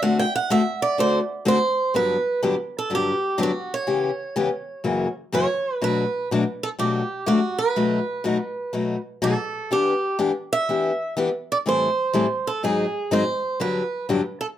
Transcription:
steel-string acoustic guitar
0.02 D3 A3 C4 F#4 A4 F#5
0.19 G5
0.36 F#5
0.50 D3 A3 C4 F#4 A4 E5
0.82 D5
0.98 D3 A3 C4 F#4 A4 C5
1.45 D3 A3 C4 F#4 A4 C5
1.94 G2 D3 F#3 B3 D4 G4 B4
2.43 G2 D3 F#3 B3 D4 G4
2.78 A4
2.90 G2 D3 F#3 B3 D4 G4
2.95 G4
3.38 G2 D3 F#3 B3 D4 G4
3.43 F#4
3.74 C#5
3.87 C#3 E3 B3 C#4 G4
4.36 C#3 E3 B3 C#4 G4
4.84 F#2 C#3 E3 A#3 C#4 F#4
5.32 F#2 C#3 E3 A#3 C#4 F#4 C#5
5.81 B2 F#3 A3 D4 F#4 B4
6.31 B2 F#3 A3 D4 F#4
6.63 A4
6.79 B2 F#3 A3 D4 F#4 G4
7.26 B2 F#3 A3 D4 F#4
7.59 B4
7.76 B2 F#3 A3 D#4 F#4
8.24 B2 F#3 A3 D#4 F#4
8.73 B2 F#3 A3 D#4 F#4
9.22 B2 F#3 A3 D#4 F#4 A4
9.71 E3 B3 D4 G4
10.19 E3 B3 D4 G4
10.53 E5
10.69 E3 B3 D4 G4
11.17 E3 B3 D4 G4
11.52 D5
11.66 A2 E3 G3 C4 E4 A4 C5
12.13 A2 E3 G3 C4 E4 A4
12.47 A4
12.63 G#2 D#3 F#3 C4 D#4 G#4
13.11 G#2 D#3 F#3 C4 D#4 G#4 C5
13.60 G2 D3 F#3 B3 D4 G4 B4
14.09 G2 D3 F#3 B3 D4 G4
14.41 A4

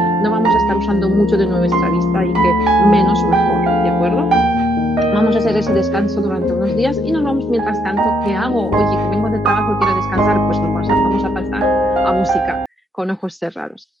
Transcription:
grand piano
Already playing: F2 D3 F3 A3 F4 F5 G5 A5
0.03 D3
0.25 F3
0.45 C#2 A#5
0.68 C#3
0.90 F3
1.11 A#3
1.32 F4
1.53 F3
1.72 C#3 C6
1.96 F3
2.16 C#3
2.35 D2 B5
2.58 D3
2.66 G#5
2.79 F3
3.02 B3
3.23 G#4
3.33 G5
3.46 F3
3.66 D3 F5
3.90 F3
4.11 D3
4.31 D#2 G5
4.54 A#2
4.77 D#3
4.97 A#3 D#5
5.21 A#4
5.44 D#3
5.67 F2 C#5
5.93 G#3
6.17 C#4 G#4
6.42 D#2 C5
6.69 D#3
6.96 G#3
7.22 D#4
7.48 G#4
7.59 G#5
7.74 G#3
7.97 D#2 D#5 G5 A#5
8.24 G3
8.49 D#4 A#4
8.70 G#1 G#3 D#4 G#4 D#5 G#5 C6
9.46 G#5 C6 D#6
9.82 C#6
10.15 G#1 G#3 D#4 G#4 C6
10.19 D#5 G#5
10.87 C2 G#3 D#4 G#4 A#5
11.61 C5 D#5 G#5
11.96 F5
12.29 G5

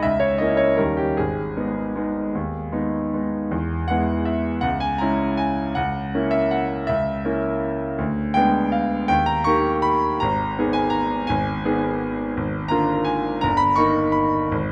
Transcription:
grand piano
0.03 C#2 E5
0.20 C#5
0.38 A#3 C#4 E4 D#5
0.57 C#5
0.77 D#2 G3 C#4 D#4 A#4
0.97 G4
1.17 G#1 G#4
1.56 G#3 B3 D#4
1.96 G#3 B3 D#4
2.35 D#2
2.72 G#3 B3 D#4
3.14 G#3 B3 D#4
3.51 E2
3.88 G#3 B3 E4 F#5
4.25 E5
4.61 C#2 F#5
4.80 G#5
4.98 G#3 C#4 E4 A#5
5.37 G#5
5.75 C#2 F#5
6.15 A#3 C#4 E4
6.31 E5
6.51 F#5
6.87 C#2 E5
7.25 A#3 C#4 E4
7.98 D2
8.34 G#3 B3 D4 G5
8.72 F5
9.08 D#2 G5
9.26 A#5
9.44 D#3 A#3 G4 C#6
9.82 B5
10.20 G#1 A#5
10.59 D#3 B3 G#4
10.73 G#5
10.90 A#5
11.27 G#1 G#5
11.65 D#3 B3 G#4
12.37 G#1
12.68 D3 A#3 F4 A#5
13.05 G#5
13.41 G1 A#5
13.57 B5
13.76 D#3 A#3 D#4 C#6
14.12 B5
14.52 G#1

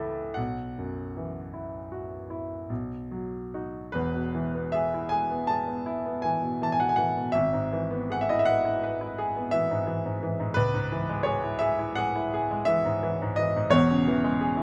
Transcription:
grand piano
Already playing: C#2 E3 E4 A4 E5
0.34 B1 F#5
0.78 F#2
1.17 E3
1.53 E4
1.92 F#4
2.30 E4
2.70 B1
3.11 F#3
3.54 D#4 F#4
3.92 E1 E2 B4
4.15 B2
4.35 E3
4.54 B3
4.72 G#4 E5
4.94 E4
5.09 G#4 G#5
5.31 B3
5.47 G#4 A5
5.68 B3
5.86 E4
6.06 B3
6.22 E3 G#5
6.42 B2
6.62 E3 A5
6.72 G#5
6.80 B2 F#5
6.89 G#5
6.96 E3 F#5
7.17 B2
7.32 G#1 E5
7.53 G#2
7.73 E3
7.91 B3
8.10 G#4 F#5
8.21 E5
8.29 E4 D#5
8.39 E5
8.45 B4 F#5
8.65 E4
8.83 B4
9.01 E4
9.18 G#4
9.36 B3
9.51 E3 E5
9.71 G#2
9.87 E3
10.05 G#2
10.23 E3
10.40 G#2
10.54 C#2 B4
10.74 G#2
10.92 E3
11.09 G#3
11.23 G#4 C#5
11.43 E4
11.59 G#4 E5
11.79 E4
11.95 G#4 F#5
12.15 E4
12.34 G#4
12.51 G#3
12.65 E3 E5
12.85 G#2
13.03 E3
13.22 G#2
13.36 E3 D#5
13.56 G#2
13.70 E1 E2 C#5
13.91 C#3
14.08 E3
14.24 G#3
14.41 G#4
14.57 E4

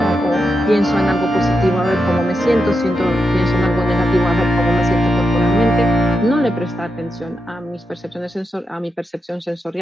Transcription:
pipe organ
Already playing: F2 F3 A3 D4 D5
0.31 D2 D3 A#3 G5
0.56 G3
0.80 C2 C3 A3 F5
1.30 A#1 A#2 A#3
1.56 G3
1.83 F2 F3 A3 C4 D5
2.37 D#2 D#3 A#3 C5
2.66 C4
2.94 A#1 A#2 F3 A#3 D4 F4 A#4

